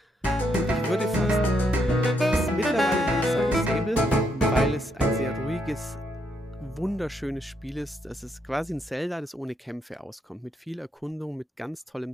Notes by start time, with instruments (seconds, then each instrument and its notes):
0.24 upright bass A1, tenor saxophone C#4, high bongo, high conga, high timbale, maracas
0.39 grand piano A3 A4 B4, tenor saxophone B3, high conga, maracas
0.54 high bongo, high conga, high timbale, maracas
0.69 upright bass A2, grand piano E3 E4 E5, high bongo, high conga, high timbale, maracas
0.84 tenor saxophone A3, high bongo, high conga, high timbale, maracas
0.99 grand piano A3 A4 B4, high bongo, high conga, maracas
1.13 upright bass B1, tenor saxophone G#3, high bongo, low bongo, high conga, high timbale, maracas
1.29 grand piano D#3 D#4 D#5, high bongo, high conga, high timbale, maracas
1.44 grand piano D#3 D#4 D#5, tenor saxophone F#3, high bongo, high conga, maracas
1.58 grand piano F#3 F#4 B4, high conga, maracas
1.73 tenor saxophone B3, high bongo, high conga, high timbale, maracas
1.88 upright bass B2, grand piano D#3 D#4 D#5, high bongo, high conga, maracas
2.03 tenor saxophone B3, high bongo, high conga, high timbale, maracas
2.18 grand piano F#3 F#4 B4, tenor saxophone D#4, high bongo, high conga, maracas
2.33 upright bass E2, high bongo, low bongo, high conga, high timbale, low timbale, maracas
2.47 grand piano E3 E4 E5, high bongo, high conga, maracas
2.62 tenor saxophone D4, high bongo, high conga, high timbale, maracas
2.76 grand piano G#3 G#4 B4, tenor saxophone C#4, high conga
2.92 high bongo, high conga, high timbale, maracas
3.07 upright bass B1, grand piano E3 E4 E5, high bongo, high conga, high timbale, maracas
3.22 tenor saxophone B3, high bongo, high conga, high timbale, maracas
3.37 grand piano G#3 G#4 B4, high bongo, high conga
3.51 upright bass A1, tenor saxophone E4, high bongo, low bongo, high conga, high timbale, maracas
3.66 grand piano E3 E4 E5, tenor saxophone A3, high bongo, high conga, high timbale, maracas
3.96 upright bass A1, tenor saxophone A3, grand piano E4 G#4 A4, low bongo, low conga, high timbale, maracas
4.11 upright bass A1, tenor saxophone A3, grand piano E4 G#4 A4, low bongo, low conga, high timbale, maracas
4.41 upright bass A1, tenor saxophone A3, grand piano E4 G#4 A4, low bongo, low conga, high timbale, maracas
4.55 upright bass A1, tenor saxophone A3, grand piano E4 G#4 A4, low bongo, low conga, high timbale, maracas
5.00 upright bass A1, grand piano A3 E4 G#4 A4 C#5 E5, low bongo, low conga, low timbale, maracas